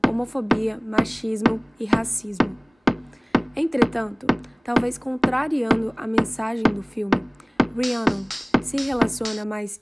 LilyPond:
\new DrumStaff \with { instrumentName = "Drums" } \drummode { \time 4/4 \tempo 4 = 127 bd4 bd4 bd4 bd4 | bd4 bd4 bd4 bd4 | bd4 bd4 bd4 bd4 | bd4 bd4 bd4 bd4 |
bd8 hho8 <hho bd>8 hho8 bd8 hho8 bd8 hho8 | }